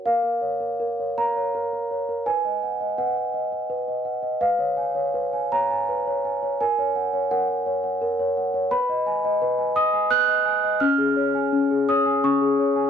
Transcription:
\new Staff \with { instrumentName = "Celesta" } { \time 3/4 \key ais \phrygian \tempo 4 = 84 << { eis''4. ais''4. | gis''4 fis''4. r8 | eis''4. ais''4. | gis''4 fis''4. r8 |
b''4. dis'''8 fis'''4 | eis'''4. dis'''8 cis'''4 | } \\ { ais'16 ais'16 cis''16 ais'16 ais'16 cis''16 ais'16 cis''16 ais'16 ais'16 cis''16 ais'16 | b'16 dis''16 fis''16 dis''16 b'16 fis''16 dis''16 fis''16 b'16 dis''16 fis''16 dis''16 | b'16 cis''16 gis''16 cis''16 b'16 gis''16 cis''16 gis''16 b'16 cis''16 gis''16 cis''16 | ais'16 cis''16 fis''16 cis''16 ais'16 fis''16 cis''16 fis''16 ais'16 cis''16 fis''16 cis''16 |
b'16 dis''16 gis''16 dis''16 b'16 gis''16 dis''16 gis''16 b'16 dis''16 gis''16 dis''16 | cis'16 gis'16 cis''16 gis''16 cis'16 gis'16 cis''16 gis''16 cis'16 gis'16 cis''16 gis''16 | } >> }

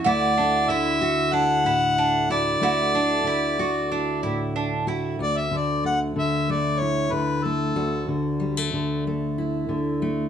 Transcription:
<<
  \new Staff \with { instrumentName = "Harmonica" } { \time 4/4 \key d \major \tempo 4 = 93 d''4 e''4 fis''4. d''8~ | d''2. r4 | d''16 e''16 d''8 fis''8 e''8 d''8 cis''8 b'8 a'8~ | a'8 r2. r8 | }
  \new Staff \with { instrumentName = "Mandolin" } { \time 4/4 \key d \major fis'1 | fis'2.~ fis'8 r8 | r1 | r1 | }
  \new Staff \with { instrumentName = "Mandolin" } { \time 4/4 \key d \major e'8 d'8 e'8 fis'8 d'8 e'8 d'8 e'8 | e'8 d'8 e'8 fis'8 d'8 e'8 d'8 e'8 | r1 | r1 | }
  \new Staff \with { instrumentName = "Steel-string acoustic guitar" } { \time 4/4 \key d \major << { <a e'>8 e'4 fis'8 e'4. fis'8 | a8 e'4 fis'8 e'4. fis'8 | fis'4 a4 a8 e'4 a8 | fis'4 g16 a8. a8 e'4 a8 | } \\ { d,4 d4. a,4. | d,4 d4. a,4. | d,8 d4 d4. d4 | d,8 d4 d4. d4 | } >> }
>>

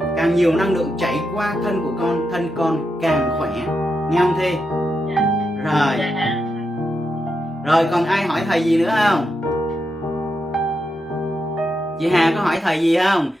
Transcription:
<<
  \new Staff \with { instrumentName = "Grand piano" } { \time 3/4 \key ees \major \tempo 4 = 57 d''4 c''4 bes'4 | ees''4 bes''4 g''4 | g''4 f''4 r4 | bes'4 g''4 ees''4 | }
  \new Staff \with { instrumentName = "Grand piano" } { \time 3/4 \key ees \major ees,8 <f bes aes'>4 <f bes aes'>4 <f bes aes'>8 | ees,8 <ees bes g'>4 <ees bes g'>8 aes,8 <ees c' aes'>8 | bes,8 <ees ees' f'>4 <ees ees' f'>8 bes,8 <d bes f'>8 | ees,8 <ees bes g'>4 <ees bes g'>4 <ees bes g'>8 | }
>>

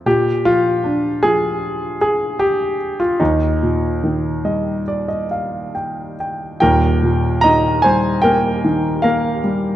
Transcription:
<<
  \new Staff \with { instrumentName = "Grand piano" } { \time 4/4 \key ees \major \tempo 4 = 74 << { r1 | r4. ees''8 d''16 ees''16 f''8 g''8 g''8 | bes'4 ees''8 c''8 bes'4 bes'4 | } \\ { g'8 f'4 aes'4 aes'8 g'8. f'16 | ees'2 r2 | g''4 bes''8 aes''8 g''4 f''4 | } >> }
  \new Staff \with { instrumentName = "Grand piano" } { \clef bass \time 4/4 \key ees \major bes,8 f8 d'8 f2 r8 | ees,8 bes,8 ees8 g2 r8 | <ees,, ees,>8 bes,8 ees8 g8 bes8 ees8 bes8 g8 | }
>>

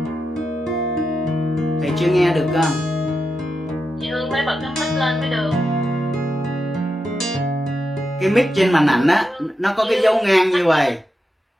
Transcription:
\new Staff \with { instrumentName = "Steel-string acoustic guitar" } { \time 3/4 \key aes \mixolydian \tempo 4 = 99 << { f'8 ees'8 f'8 ees'4 bes8 | <ees c' ees' aes'>8 ees'8 f'16 aes'16 ees'4 c'8 | r8 ees'8 aes'8 c'16 ees'8. c'8 | <f bes des' f'>8 des'8 aes'8 des'4 aes16 bes16 |
r8 des'8 aes'8 des'4 bes8 | } \\ { <ees, ees>2 ees4 | ees,2 ees4 | ees,2 ees4 | des2 f4 |
des2 f4 | } >> }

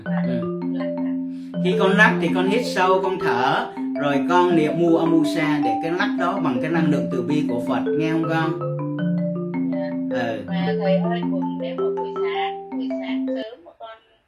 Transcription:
\new Staff \with { instrumentName = "Marimba" } { \time 12/8 \key f \major \tempo 4. = 107 << { r8 d''8 f'4 d''4. r4 a'4 f'8~ | f'8 a''8 c''4 a''4 g''4. e''4 c''8~ | c''8 e''8 g'4 e''4 g''4. e''4 c''8~ | c''8 d''8 f'4 d''4 a'4. f'4 d'8~ |
d'8 d''8 f'4 d''4 c''4. a'4 f'8~ | f'8 a''8 c''4 a''4 g''4. e''4 c''8 | } \\ { f4 r8 c'4 c'4 r8 f4 f4 | c'4 r8 g'4 g'4 r8 c'4 c'4 | g4 r8 d'4 d'8 r4 c'4 c'4 | f4 r8 c'4 c'8 r4 d4 d4 |
f4 r8 c'4 c'4 r8 f4 f4 | c'4 r8 g'4 g'4 r8 c'4 c'4 | } >> }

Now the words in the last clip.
mà ừ. lắc khi con lắc thì con hít sâu con thở rồi con niệm mu amusa để cái lắc đó bằng cái năng lượng từ bi của Phật nghe không con dạ. ừ. mà thầy ơi nếu mà buổi sáng buổi sáng sớm mà con